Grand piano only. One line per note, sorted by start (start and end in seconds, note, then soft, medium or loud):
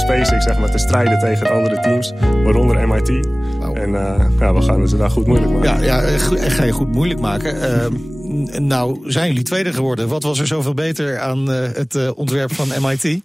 0.00 0.22 F#5 loud
0.21 0.28 E5 medium
0.28 1.05 F5 loud
1.06 1.42 F5 loud
1.45 1.75 D#5 loud
1.77 1.84 F5 medium
1.84 1.93 D#5 medium
2.23 4.52 G#4 medium
5.36 8.91 D#4 medium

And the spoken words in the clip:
SpaceX zeg maar, te strijden tegen de andere teams, waaronder MIT. En eh, ja, we gaan ze daar goed moeilijk maken. Ja, ja echt echt ga je goed moeilijk maken. Eh, nou, zijn jullie tweede geworden. Wat was er zoveel beter aan eh, het eh, ontwerp van MIT?